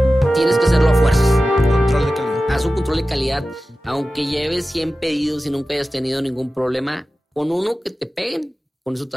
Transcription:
Already playing: fingered electric bass C2, flugelhorn C5
0.05 tonewheel organ C3
0.22 horn section D3 G3 A#3 G4, flugelhorn A#4, cajon bass
0.51 tonewheel organ A#2, cajon slap
0.67 fingered electric bass A#1, tonewheel organ F3 A#3 D4, cajon bass
0.96 tonewheel organ A#2, cajon slap
1.12 fingered electric bass A#1, flugelhorn G4, cajon bass, cajon slap
1.42 tonewheel organ A#2, cajon slap
1.58 fingered electric bass A#1, tonewheel organ F3 A#3 D4, cajon bass
1.87 tonewheel organ A#2, cajon slap
2.00 flugelhorn A#4, cajon bass
2.06 flugelhorn A4
2.33 tonewheel organ A#2
2.48 fingered electric bass C2, tonewheel organ F3 A#3 D4, cajon bass
2.79 tonewheel organ A#2
2.94 fingered electric bass A#1, cajon bass, cajon slap
3.23 tonewheel organ A#2, cajon slap
3.39 tonewheel organ F3 A#3 D4, flugelhorn A#4, cajon bass
3.69 tonewheel organ A#2
3.84 horn section C3 F3 A3 F4, flugelhorn A4, cajon bass, cajon slap
4.14 tonewheel organ F2 C3, cajon slap
4.30 fingered electric bass F1, tonewheel organ F3 A3 C4, cajon slap
4.59 tonewheel organ F2 C3, cajon slap
4.75 fingered electric bass E1, flugelhorn C5, cajon bass
5.05 tonewheel organ F2 C3, cajon slap
5.21 fingered electric bass F1, tonewheel organ F3 A3 C4, flugelhorn D5, cajon slap
5.50 tonewheel organ F2 C3, cajon slap
5.66 fingered electric bass C2, horn section E3 G3 C4 G4, flugelhorn E5, cajon bass
5.96 fingered electric bass C2, tonewheel organ C3, cajon bass
6.12 fingered electric bass D2, tonewheel organ E3 G3 C4, cajon slap
6.41 tonewheel organ C3, cajon bass
6.57 fingered electric bass E2, cajon bass
6.86 tonewheel organ C3, cajon slap
7.02 tonewheel organ E3 G3 C4, cajon bass
7.32 tonewheel organ C3, cajon bass

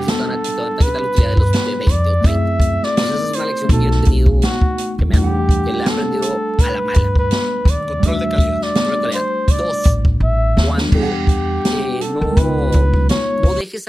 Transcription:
Already playing: tine electric piano G3 B3 D4 F#5, flugelhorn G4
0.08 flugelhorn A4, snare, closed hi-hat
0.44 closed hi-hat
0.80 flugelhorn B4, kick, closed hi-hat
1.16 upright bass G2, kick, closed hi-hat
1.37 flugelhorn B4, kick
1.53 snare, closed hi-hat
1.87 upright bass F2, flugelhorn D5, kick, closed hi-hat
2.21 upright bass F#2, tine electric piano A3 C4, kick, closed hi-hat
2.26 tine electric piano E4 G#4, flugelhorn E5
2.60 kick, closed hi-hat
2.83 flugelhorn D5, snare
2.97 snare, closed hi-hat
3.33 flugelhorn C5, closed hi-hat
3.65 tine electric piano A3 B3
3.69 upright bass B1, tine electric piano D#4 F#4, flugelhorn A4, kick, closed hi-hat
3.91 snare
4.05 upright bass B1, kick, closed hi-hat
4.26 kick
4.42 flugelhorn F#4, snare, closed hi-hat
4.61 kick
4.78 closed hi-hat
4.99 upright bass D#2
5.10 upright bass E2, tine electric piano G3 A3, kick, closed hi-hat
5.15 tine electric piano D4 E4, flugelhorn G4
5.24 tine electric piano F#5
5.49 kick, closed hi-hat
5.86 flugelhorn A4, snare, closed hi-hat
6.22 closed hi-hat
6.59 flugelhorn B4, kick, closed hi-hat
6.94 upright bass G2, kick, closed hi-hat
7.16 flugelhorn B4, kick
7.31 snare, closed hi-hat
7.65 upright bass D#2, kick, closed hi-hat
7.70 flugelhorn D5
8.00 upright bass E2, tine electric piano G3 A3, kick, closed hi-hat
8.05 tine electric piano D4 F#4, flugelhorn E5
8.38 kick, closed hi-hat
8.61 flugelhorn D5, snare
8.75 snare, closed hi-hat
9.12 flugelhorn C5, closed hi-hat
9.48 flugelhorn D5, kick, closed hi-hat
9.84 upright bass A1, kick, closed hi-hat
10.05 kick
10.20 upright bass A1, flugelhorn E5
10.57 upright bass D#2, snare
10.78 snare
10.89 upright bass E2, tine electric piano G3 B3, kick, crash
10.94 tine electric piano D4 E4, flugelhorn G4
11.03 tine electric piano F#5
11.27 kick, closed hi-hat
11.65 snare, closed hi-hat
12.01 flugelhorn A4, closed hi-hat
12.21 upright bass D2
12.32 tine electric piano G#3 B3
12.37 upright bass C#2, tine electric piano D#4 F4, flugelhorn B4, kick, closed hi-hat
12.72 upright bass C#2, kick, closed hi-hat
12.94 kick
13.09 flugelhorn C#5, snare, closed hi-hat
13.43 upright bass C#2, kick, open hi-hat

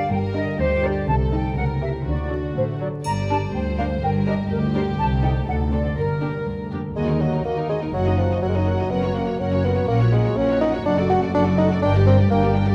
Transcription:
Already playing: harp G2 D3 D4 G4 A#4, flute section F5
0.11 double bass section G1, cello section G2, harp G2, violin section A#4, flute section G5
0.28 harp G4
0.36 viola section G3 D4, violin section A#4, flute section D#5
0.44 harp D3
0.60 cello section D2, double bass section D2, harp G4, violin section G4, flute section C5
0.77 harp F4
0.84 viola section G3 D4, violin section A#4, flute section D5
0.93 harp G4
1.08 double bass section C2, cello section C3, harp C3, violin section A4, flute section A5
1.25 harp A3
1.32 viola section G3 D#4, violin section A4, flute section G5
1.41 harp D#4 G4
1.57 double bass section C#2, cello section C#3, harp C#3, violin section A#4, flute section F#5
1.74 harp A#3
1.82 viola section G3 G4, violin section A#4, flute section E5
1.90 harp E4 G4
2.06 double bass section D2, cello section D3, harp D3, violin section F#4, flute section D5
2.23 harp A4
2.31 viola section F#3 D4, violin section A4
2.39 harp D4
2.55 double bass section A1, cello section A2, viola section A3, harp A4, flute section C5
2.72 harp G4
2.80 viola section F#3, violin section A4, flute section D5
2.89 harp A4
3.04 double bass section G1, cello section G2, harp G2, violin section D5, flute section A#5, triangle
3.21 harp G4
3.29 viola section G3 D4, violin section A#4, flute section A5
3.38 harp D3
3.53 cello section D2, double bass section D2, harp G4, violin section C5, flute section G5
3.69 harp F4
3.77 viola section G3 D4, violin section A#4, flute section F5
3.85 harp G4
4.01 double bass section G1, cello section G2, harp G2, violin section A#4, flute section G5
4.18 harp G4
4.26 viola section G3 D4, violin section A#4, flute section D#5
4.34 harp D3
4.50 double bass section D2, cello section D2, harp G4, violin section G4, flute section A#4
4.67 harp F4
4.74 viola section G3 D4, violin section A#4, flute section C5
4.83 harp G4
4.98 cello section C2, double bass section C2, harp C3, flute section A5
5.15 harp A3
5.23 viola section G3 D#4, violin section A4, flute section G5
5.31 harp D#4 G4
5.47 cello section D2, double bass section D2, harp D3, violin section A4, flute section F#5
5.64 harp D4
5.72 viola section C4 D4, violin section A4, flute section D5
5.81 harp D4 C5
5.97 double bass section G1, cello section G2, harp G2, violin section A#4, flute section A#4
6.21 viola section A#3 D4, violin section G4
6.30 harp D3
6.47 double bass section D2, cello section G2, harp A#4
6.64 harp A4
6.71 cello section F2, viola section A#3 D4, violin section G4
6.81 harp A#4
6.96 double bass section D#2, cello section D#2, harp D#3, bassoon G#3, viola section A#3, violin section F#4 D#5
7.08 viola section D#4, violin section D#4 A#4
7.20 bassoon F#3, viola section A#3, harp D#4, violin section F#4 D#5
7.33 viola section D#4, violin section D#4 A#4
7.45 double bass section D#2, cello section D#2, bassoon A#3, viola section A#3, violin section F#4 D#5, harp A#4
7.57 violin section D#4 A#4, viola section D#4
7.69 bassoon G#3, viola section A#3, harp D#4, violin section F#4 D#5
7.82 violin section D#4 A#4, viola section D#4
7.93 double bass section F#1, cello section F#2, harp F#2, bassoon F#3, viola section F#4, violin section A#4 F#5
8.06 viola section D#4, violin section F#4 D#5
8.17 bassoon F3, harp A#3, viola section F#4, violin section A#4 F#5
8.31 viola section D#4, violin section F#4 D#5
8.42 double bass section F#1, cello section F#2, bassoon F#3, viola section F#4, violin section A#4 F#5, harp A#4
8.49 bassoon G#3
8.55 bassoon F#3, viola section D#4, violin section F#4 D#5
8.67 harp A#3, viola section F#4, violin section A#4 F#5
8.78 viola section D#4, violin section F#4 D#5
8.91 double bass section F#1, cello section F#2, harp F#2, bassoon B3, viola section C#4, violin section A#4 F#5
9.03 viola section F#4, violin section C#5
9.15 bassoon A#3, harp A#3, viola section C#4, violin section A#4 F#5
9.27 viola section F#4, violin section C#5
9.39 double bass section F#1, cello section F#2, bassoon C#4, viola section C#4, violin section A#4 F#5, harp A#4
9.52 viola section F#4, violin section C#5
9.64 harp A#3, bassoon B3, viola section C#4, violin section A#4 F#5
9.76 viola section F#4, violin section C#5
9.88 double bass section A#1, cello section A#2, harp A#2, bassoon A#3, viola section C#4, violin section A#4 F#5
10.00 viola section F#4, violin section C#5
10.12 bassoon G#3, harp A#3, viola section C#4, violin section A#4 F#5
10.25 viola section F#4, violin section C#5
10.37 double bass section A#1, cello section A#2, bassoon C#4, viola section C#4, harp F#4, violin section A#4 F#5
10.49 viola section F#4, violin section C#5
10.61 harp A#3, viola section C#4, bassoon D#4, violin section A#4 F#5
10.74 viola section F#4, violin section C#5
10.85 double bass section F#1, harp F#2, cello section F#2, bassoon D4, viola section F#4, violin section A4 F#5
10.98 violin section F#4 D5, viola section A4
11.10 harp A3, bassoon F#4, viola section F#4, violin section A4 F#5
11.23 violin section F#4 D5, viola section A4
11.34 double bass section F#1, cello section F#2, bassoon D4, viola section F#4, harp A4, violin section A4 F#5
11.46 violin section F#4 D5, viola section A4
11.58 harp A3, bassoon D#4, viola section F#4, violin section A4 F#5
11.71 violin section F#4 D5, viola section A4
11.82 double bass section G1, cello section G2, harp G2, bassoon D4, viola section D4, violin section A#4 G5
11.95 viola section G4, violin section G4 D5
12.06 harp G3, bassoon C4, viola section D4, violin section A#4 G5
12.19 violin section G4 D5, viola section G4
12.30 double bass section G1, cello section G2, bassoon A#3, viola section D4, harp A#4, violin section A#4 G5
12.42 viola section G4, violin section G4 D5
12.54 harp G3, viola section D4, violin section A#4 G5
12.66 viola section G4, violin section G4 D5

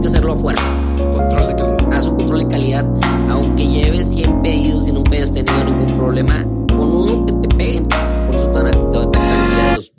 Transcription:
Already playing: analog synth bass F#1, tine electric piano G#3 A#3 C#4 F4
0.15 kick, closed hi-hat
0.56 analog synth bass C#2, clap, closed hi-hat
0.97 tine electric piano F4 C#5, closed hi-hat
1.19 tine electric piano G#4 F5
1.38 analog synth bass A#1, tine electric piano F#4 D#5, kick, closed hi-hat
1.60 tine electric piano F4 C#5
1.78 analog synth bass B1, tine electric piano F#3 A#3 C#4 D4, kick, closed hi-hat
1.87 tine electric piano D#4
2.19 closed hi-hat
2.61 closed hi-hat
3.02 tine electric piano F#3 A#3 C#4 F4, clap, closed hi-hat
3.43 closed hi-hat
3.83 analog synth bass F#1, kick, closed hi-hat
4.24 analog synth bass F1, tine electric piano A3 C4 C#4 D#4, kick, closed hi-hat
4.64 closed hi-hat
5.05 kick, closed hi-hat
5.47 analog synth bass C2, tine electric piano G#3 C4 C#4 F4, clap, closed hi-hat
5.53 tine electric piano A3
5.88 closed hi-hat
6.28 analog synth bass A1, kick, closed hi-hat
6.69 analog synth bass A#1, tine electric piano G#3 A#3 B3 F4, kick, closed hi-hat
6.77 tine electric piano C#4
7.08 closed hi-hat
7.50 kick, closed hi-hat
7.90 tine electric piano D#5, clap, closed hi-hat
8.32 tine electric piano F4 C#5, closed hi-hat
8.55 tine electric piano C#4 A#4
8.73 analog synth bass F1, tine electric piano G#4, kick, closed hi-hat
8.95 tine electric piano G#3 F4
9.13 analog synth bass F#1, horn section F3 A#3 C#4 F4, tine electric piano G#3 A#3 C#4 F4, tonewheel organ G#4 F5 G#5 A#5, kick, crash
9.54 closed hi-hat

